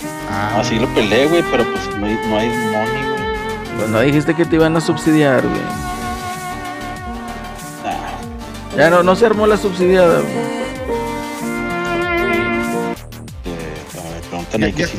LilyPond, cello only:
\new Staff \with { instrumentName = "Cello" } { \time 4/4 \key g \minor \tempo 4 = 55 ees'4 g'4 a'4. f'8 | fis'2.~ fis'8 r8 | bes4 c'4 d'8 f'4. | }